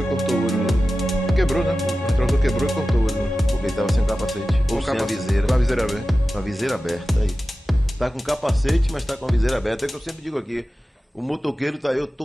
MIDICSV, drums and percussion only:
0, 0, Header, 1, 2, 480
1, 0, Start_track
1, 0, Tempo, 400000
1, 826, Time_signature, 4, 2, 24, 8
1, 14544, End_track
2, 0, Start_track
2, 0, Title_t, "Drums"
2, 231, Note_on_c, 9, 42, 48
2, 346, Note_off_c, 9, 42, 0
2, 346, Note_on_c, 9, 42, 72
2, 466, Note_off_c, 9, 42, 0
2, 586, Note_on_c, 9, 42, 51
2, 706, Note_off_c, 9, 42, 0
2, 826, Note_on_c, 9, 42, 72
2, 827, Note_on_c, 9, 36, 109
2, 946, Note_off_c, 9, 42, 0
2, 947, Note_off_c, 9, 36, 0
2, 1066, Note_on_c, 9, 42, 48
2, 1186, Note_off_c, 9, 42, 0
2, 1191, Note_on_c, 9, 42, 48
2, 1307, Note_off_c, 9, 42, 0
2, 1307, Note_on_c, 9, 42, 75
2, 1427, Note_off_c, 9, 42, 0
2, 1547, Note_on_c, 9, 36, 100
2, 1667, Note_off_c, 9, 36, 0
2, 1786, Note_on_c, 9, 42, 72
2, 1906, Note_off_c, 9, 42, 0
2, 2151, Note_on_c, 9, 42, 49
2, 2266, Note_off_c, 9, 42, 0
2, 2266, Note_on_c, 9, 42, 75
2, 2386, Note_off_c, 9, 42, 0
2, 2506, Note_on_c, 9, 36, 56
2, 2506, Note_on_c, 9, 42, 50
2, 2626, Note_off_c, 9, 36, 0
2, 2626, Note_off_c, 9, 42, 0
2, 2746, Note_on_c, 9, 42, 70
2, 2747, Note_on_c, 9, 36, 105
2, 2866, Note_off_c, 9, 42, 0
2, 2867, Note_off_c, 9, 36, 0
2, 2986, Note_on_c, 9, 42, 48
2, 3106, Note_off_c, 9, 42, 0
2, 3111, Note_on_c, 9, 42, 45
2, 3226, Note_off_c, 9, 42, 0
2, 3226, Note_on_c, 9, 42, 74
2, 3346, Note_off_c, 9, 42, 0
2, 3466, Note_on_c, 9, 36, 100
2, 3586, Note_off_c, 9, 36, 0
2, 3706, Note_on_c, 9, 42, 69
2, 3826, Note_off_c, 9, 42, 0
2, 4070, Note_on_c, 9, 42, 46
2, 4071, Note_on_c, 9, 36, 58
2, 4185, Note_off_c, 9, 42, 0
2, 4185, Note_on_c, 9, 42, 68
2, 4191, Note_off_c, 9, 36, 0
2, 4305, Note_off_c, 9, 42, 0
2, 4424, Note_on_c, 9, 42, 47
2, 4544, Note_off_c, 9, 42, 0
2, 4665, Note_on_c, 9, 42, 68
2, 4666, Note_on_c, 9, 36, 101
2, 4785, Note_off_c, 9, 42, 0
2, 4786, Note_off_c, 9, 36, 0
2, 4905, Note_on_c, 9, 42, 44
2, 5025, Note_off_c, 9, 42, 0
2, 5030, Note_on_c, 9, 42, 43
2, 5145, Note_off_c, 9, 42, 0
2, 5145, Note_on_c, 9, 42, 68
2, 5265, Note_off_c, 9, 42, 0
2, 5386, Note_on_c, 9, 36, 90
2, 5506, Note_off_c, 9, 36, 0
2, 5626, Note_on_c, 9, 42, 69
2, 5746, Note_off_c, 9, 42, 0
2, 5991, Note_on_c, 9, 42, 45
2, 6106, Note_off_c, 9, 42, 0
2, 6106, Note_on_c, 9, 42, 64
2, 6226, Note_off_c, 9, 42, 0
2, 6346, Note_on_c, 9, 42, 44
2, 6347, Note_on_c, 9, 36, 57
2, 6466, Note_off_c, 9, 42, 0
2, 6467, Note_off_c, 9, 36, 0
2, 6586, Note_on_c, 9, 42, 67
2, 6587, Note_on_c, 9, 36, 100
2, 6706, Note_off_c, 9, 42, 0
2, 6707, Note_off_c, 9, 36, 0
2, 6826, Note_on_c, 9, 42, 43
2, 6946, Note_off_c, 9, 42, 0
2, 6951, Note_on_c, 9, 42, 44
2, 7067, Note_off_c, 9, 42, 0
2, 7067, Note_on_c, 9, 42, 66
2, 7187, Note_off_c, 9, 42, 0
2, 7307, Note_on_c, 9, 36, 88
2, 7427, Note_off_c, 9, 36, 0
2, 7547, Note_on_c, 9, 42, 65
2, 7667, Note_off_c, 9, 42, 0
2, 7911, Note_on_c, 9, 42, 45
2, 8027, Note_off_c, 9, 42, 0
2, 8027, Note_on_c, 9, 42, 63
2, 8147, Note_off_c, 9, 42, 0
2, 8267, Note_on_c, 9, 42, 45
2, 8387, Note_off_c, 9, 42, 0
2, 8507, Note_on_c, 9, 36, 92
2, 8507, Note_on_c, 9, 42, 67
2, 8627, Note_off_c, 9, 36, 0
2, 8627, Note_off_c, 9, 42, 0
2, 8746, Note_on_c, 9, 42, 45
2, 8866, Note_off_c, 9, 42, 0
2, 8871, Note_on_c, 9, 42, 46
2, 8986, Note_off_c, 9, 42, 0
2, 8986, Note_on_c, 9, 42, 72
2, 9106, Note_off_c, 9, 42, 0
2, 9228, Note_on_c, 9, 36, 89
2, 9348, Note_off_c, 9, 36, 0
2, 9466, Note_on_c, 9, 42, 66
2, 9586, Note_off_c, 9, 42, 0
2, 9831, Note_on_c, 9, 42, 43
2, 9946, Note_off_c, 9, 42, 0
2, 9946, Note_on_c, 9, 42, 68
2, 10066, Note_off_c, 9, 42, 0
2, 10186, Note_on_c, 9, 42, 46
2, 10187, Note_on_c, 9, 36, 51
2, 10306, Note_off_c, 9, 42, 0
2, 10307, Note_off_c, 9, 36, 0
2, 10426, Note_on_c, 9, 42, 69
2, 10427, Note_on_c, 9, 36, 98
2, 10546, Note_off_c, 9, 42, 0
2, 10547, Note_off_c, 9, 36, 0
2, 10666, Note_on_c, 9, 42, 45
2, 10786, Note_off_c, 9, 42, 0
2, 10790, Note_on_c, 9, 42, 46
2, 10906, Note_off_c, 9, 42, 0
2, 10906, Note_on_c, 9, 42, 73
2, 11026, Note_off_c, 9, 42, 0
2, 11146, Note_on_c, 9, 36, 93
2, 11266, Note_off_c, 9, 36, 0
2, 11386, Note_on_c, 9, 42, 69
2, 11506, Note_off_c, 9, 42, 0
2, 11751, Note_on_c, 9, 42, 46
2, 11866, Note_off_c, 9, 42, 0
2, 11866, Note_on_c, 9, 42, 67
2, 11986, Note_off_c, 9, 42, 0
2, 12106, Note_on_c, 9, 42, 48
2, 12226, Note_off_c, 9, 42, 0
2, 14544, End_track
0, 0, End_of_file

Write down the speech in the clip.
e cortou o olho. do- Quebrou, né? O retrovisor quebrou e cortou o olho. Porque ele estava sem o capacete. Ou com sem a capac- viseira. Com a viseira aberta. Com a viseira aberta aí. Tá com capacete, mas tá com a viseira aberta. É o que eu sempre digo aqui. O motoqueiro tá aí, eu tô